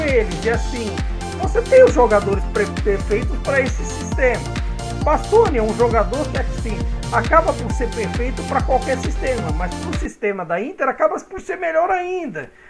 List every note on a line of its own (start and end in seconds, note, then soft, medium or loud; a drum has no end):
0.00 0.50 D3 medium
0.00 0.50 A3 medium
0.00 0.52 D4 medium
0.00 4.08 F4 medium
0.09 0.17 F3 loud
0.09 kick loud
0.09 snare medium
0.09 clap loud
0.09 closed hi-hat medium
0.20 0.29 D2 medium
0.20 0.29 D4 loud
0.20 0.42 G4 medium
0.20 0.42 G5 medium
0.20 0.42 G5 loud
0.31 0.40 D1 loud
0.31 0.40 F3 loud
0.31 snare loud
0.31 open hi-hat medium
0.42 0.52 D2 medium
0.42 0.51 F3 loud
0.42 snare medium
0.42 closed hi-hat medium
0.54 4.08 F3 medium
0.54 0.59 C4 medium
0.54 0.76 G4 medium
0.54 4.08 A4 medium
0.54 2.31 C5 medium
0.54 0.75 G5 loud
0.54 0.76 G5 loud
0.54 1.34 A5 loud
0.54 kick loud
0.54 closed hi-hat medium
0.54 crash medium
0.65 0.74 F2 medium
0.65 0.71 A3 medium
0.76 0.85 F2 loud
0.76 0.82 F3 medium
0.76 open hi-hat loud
0.87 0.96 F2 medium
0.87 1.09 G4 medium
0.87 1.09 G5 medium
0.87 1.09 G5 loud
0.87 closed hi-hat medium
0.98 1.04 C4 loud
0.98 kick loud
0.98 clap loud
0.98 closed hi-hat medium
1.10 1.19 F2 medium
1.10 1.13 A3 medium
1.21 1.30 F2 loud
1.21 1.29 F3 medium
1.21 1.43 G4 medium
1.21 1.43 G5 loud
1.21 1.43 G5 medium
1.21 open hi-hat medium
1.32 1.41 F2 medium
1.32 1.41 C4 medium
1.32 closed hi-hat medium
1.43 1.49 A3 medium
1.43 2.24 G5 medium
1.43 kick loud
1.43 closed hi-hat medium
1.43 mid tom medium
1.54 1.63 F2 medium
1.54 1.60 F3 medium
1.54 1.83 G4 medium
1.54 1.83 G5 medium
1.54 1.83 G5 loud
1.66 1.75 F2 loud
1.66 open hi-hat loud
1.77 1.86 F2 medium
1.77 1.80 C4 medium
1.77 closed hi-hat medium
1.88 1.97 A3 medium
1.88 kick loud
1.88 clap loud
1.88 closed hi-hat medium
1.99 2.08 F2 medium
1.99 2.03 F3 medium
1.99 2.14 G4 medium
1.99 2.14 G5 medium
2.10 2.19 F1 loud
2.10 2.14 C4 medium
2.10 open hi-hat medium
2.21 2.31 F2 medium
2.21 2.30 A3 medium
2.21 2.43 F4 medium
2.21 2.43 F5 loud
2.21 2.43 F5 medium
2.21 closed hi-hat medium
2.21 mid tom medium
2.33 2.39 C4 medium
2.33 4.10 D5 medium
2.33 4.03 A5 medium
2.33 kick loud
2.33 closed hi-hat medium
2.44 2.53 F2 medium
2.44 2.50 A3 medium
2.55 2.64 F2 loud
2.55 2.61 F3 medium
2.55 2.70 D4 medium
2.55 2.70 D5 medium
2.55 open hi-hat loud
2.66 2.75 F2 medium
2.66 closed hi-hat medium
2.78 2.83 C4 loud
2.78 2.99 D4 medium
2.78 2.99 D5 medium
2.78 kick loud
2.78 clap loud
2.78 closed hi-hat medium
2.89 2.98 F2 medium
2.89 2.92 A3 medium
2.89 mid tom medium
3.00 3.09 F2 loud
3.00 3.09 F3 medium
3.00 kick medium
3.00 open hi-hat loud
3.11 3.20 F2 medium
3.11 3.20 C4 medium
3.11 3.33 D4 medium
3.11 3.33 D5 loud
3.11 closed hi-hat medium
3.11 mid tom medium
3.22 3.28 A3 medium
3.22 kick loud
3.22 closed hi-hat medium
3.33 3.43 F2 medium
3.33 3.39 F3 medium
3.45 3.54 F2 loud
3.45 3.67 G4 medium
3.45 3.66 G5 loud
3.45 3.67 G5 loud
3.45 open hi-hat loud
3.45 mid tom medium
3.56 3.65 F2 medium
3.56 3.59 C4 medium
3.56 closed hi-hat medium
3.67 3.76 A3 medium
3.67 kick loud
3.67 clap loud
3.67 closed hi-hat medium
3.78 3.87 F2 medium
3.78 3.82 F3 medium
3.78 4.00 A4 medium
3.78 4.00 A5 loud
3.89 3.99 F1 loud
3.89 3.93 C4 medium
3.89 open hi-hat loud
4.00 4.10 F2 medium
4.00 4.09 A3 medium
4.00 closed hi-hat medium
4.12 4.18 A#3 medium
4.12 7.67 A#3 medium
4.12 7.67 D4 medium
4.12 10.05 F4 medium
4.12 4.34 F4 medium
4.12 4.34 F5 loud
4.12 4.93 A#5 loud
4.12 kick loud
4.12 closed hi-hat medium
4.23 4.32 A#1 medium
4.23 4.29 F3 medium
4.34 4.43 A#1 loud
4.34 4.40 D3 medium
4.34 open hi-hat loud
4.45 4.55 A#1 medium
4.45 4.67 F4 medium
4.45 4.67 F5 medium
4.45 4.67 F5 loud
4.45 closed hi-hat medium
4.57 4.62 A#3 loud
4.57 kick loud
4.57 clap loud
4.57 closed hi-hat medium
4.68 4.77 A#1 medium
4.68 4.71 F3 medium
4.79 4.88 A#1 loud
4.79 4.88 D3 medium
4.79 5.01 F4 medium
4.79 5.01 F5 medium
4.79 5.01 F5 loud
4.79 open hi-hat loud
4.90 4.99 A#1 medium
4.90 4.99 A#3 medium
4.90 closed hi-hat medium
5.01 5.07 F3 medium
5.01 5.82 G5 loud
5.01 kick loud
5.01 closed hi-hat medium
5.01 mid tom medium
5.13 5.22 A#1 medium
5.13 5.18 D3 medium
5.13 5.42 F4 medium
5.13 5.42 F5 loud
5.24 5.33 A#1 loud
5.24 open hi-hat loud
5.35 5.44 A#1 medium
5.35 5.38 A#3 medium
5.35 closed hi-hat medium
5.46 5.55 F3 medium
5.46 kick loud
5.46 clap loud
5.46 closed hi-hat medium
5.57 5.66 A#1 medium
5.57 5.61 D3 medium
5.57 5.72 F4 medium
5.57 5.72 F5 medium
5.69 5.78 A#2 loud
5.69 5.72 A#3 medium
5.69 open hi-hat loud
5.80 5.89 A#1 medium
5.80 5.88 F3 medium
5.80 6.02 F4 medium
5.80 6.02 F5 loud
5.80 closed hi-hat medium
5.80 mid tom medium
5.91 5.97 A#3 medium
5.91 7.61 F5 medium
5.91 kick loud
5.91 closed hi-hat medium
6.02 6.11 A#1 medium
6.02 6.08 F3 medium
6.13 6.22 A#1 loud
6.13 6.19 D3 medium
6.13 6.28 C4 medium
6.13 6.28 C5 medium
6.13 open hi-hat loud
6.24 6.34 A#1 medium
6.24 closed hi-hat medium
6.36 6.41 A#3 loud
6.36 6.58 C4 medium
6.36 6.58 C5 loud
6.36 kick loud
6.36 clap loud
6.36 closed hi-hat medium
6.47 6.56 A#1 medium
6.47 6.50 F3 medium
6.47 mid tom medium
6.58 6.67 A#1 loud
6.58 6.67 D3 medium
6.58 kick medium
6.58 open hi-hat loud
6.69 6.78 A#1 medium
6.69 6.91 A#3 medium
6.69 6.78 A#3 medium
6.69 6.91 A#4 medium
6.69 6.91 A#4 loud
6.69 closed hi-hat medium
6.69 mid tom medium
6.80 6.86 F3 medium
6.80 kick loud
6.80 closed hi-hat medium
6.92 7.01 A#1 medium
6.92 6.98 D3 medium
7.03 7.12 A#1 loud
7.03 7.25 A#3 medium
7.03 7.25 A#4 loud
7.03 7.25 A#4 medium
7.03 open hi-hat loud
7.03 mid tom medium
7.14 7.23 A#1 medium
7.14 7.18 A#3 medium
7.14 closed hi-hat medium
7.25 7.34 F3 medium
7.25 kick loud
7.25 clap loud
7.25 closed hi-hat medium
7.36 7.45 A#1 medium
7.36 7.40 D3 medium
7.36 7.58 A#3 medium
7.36 7.58 A#4 loud
7.36 7.58 A#4 medium
7.47 7.57 A#1 loud
7.47 7.51 A#3 medium
7.47 open hi-hat loud
7.59 7.68 A#1 medium
7.59 7.68 F3 medium
7.59 closed hi-hat medium
7.70 10.05 F3 medium
7.70 7.76 C4 medium
7.70 7.92 G4 medium
7.70 10.05 A4 medium
7.70 9.47 C5 medium
7.70 7.92 G5 loud
7.70 8.51 A5 loud
7.70 kick loud
7.70 closed hi-hat medium
7.70 ride medium
7.81 7.90 F2 medium
7.81 7.87 A3 medium
7.92 8.01 F2 loud
7.92 7.98 F3 medium
7.92 open hi-hat loud
8.03 8.13 F2 medium
8.03 8.25 G4 medium
8.03 8.25 G5 loud
8.03 8.25 G5 medium
8.03 closed hi-hat medium
8.15 8.21 C4 loud
8.15 kick loud
8.15 clap loud
8.15 closed hi-hat medium
8.15 ride medium
8.26 8.35 F2 medium
8.26 8.29 A3 medium
8.37 8.46 F2 loud
8.37 8.46 F3 medium
8.37 8.59 G4 medium
8.37 8.59 G5 medium
8.37 8.59 G5 loud
8.37 open hi-hat medium
8.48 8.57 F2 medium
8.48 8.57 C4 medium
8.48 closed hi-hat medium
8.60 8.65 A3 medium
8.60 9.40 G5 medium
8.60 kick loud
8.60 closed hi-hat medium
8.60 mid tom medium
8.60 ride medium
8.71 8.80 F2 medium
8.71 8.77 F3 medium
8.71 9.00 G4 medium
8.71 9.00 G5 medium
8.71 9.00 G5 loud
8.82 8.91 F2 loud
8.82 open hi-hat loud
8.93 9.02 F2 medium
8.93 8.97 C4 medium
8.93 closed hi-hat medium
9.04 9.13 A3 medium
9.04 kick loud
9.04 clap loud
9.04 closed hi-hat medium
9.04 ride medium
9.15 9.25 F2 medium
9.15 9.19 F3 medium
9.15 9.30 G4 medium
9.15 9.30 G5 medium
9.27 9.36 F1 loud
9.27 9.30 C4 medium
9.27 open hi-hat medium
9.38 9.47 F2 medium
9.38 9.47 A3 medium
9.38 9.60 F4 medium
9.38 9.60 F5 loud
9.38 closed hi-hat medium
9.38 mid tom medium
9.49 10.05 D5 medium
9.49 10.05 A5 medium
9.49 kick loud
9.49 closed hi-hat medium
9.49 ride medium
9.60 9.69 F2 medium
9.71 9.81 F2 loud
9.71 9.86 D4 medium
9.71 9.86 D5 medium
9.71 open hi-hat loud
9.83 9.92 F2 medium
9.83 closed hi-hat medium
9.94 10.05 D4 medium
9.94 10.05 D5 loud
9.94 kick loud
9.94 clap loud
9.94 closed hi-hat medium
9.94 ride medium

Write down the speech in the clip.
eles. E assim, você tem os jogadores perfeitos para esse sistema. Bastoni é um jogador que assim, acaba por ser perfeito para qualquer sistema, mas para o sistema da Inter acaba por ser melhor ainda,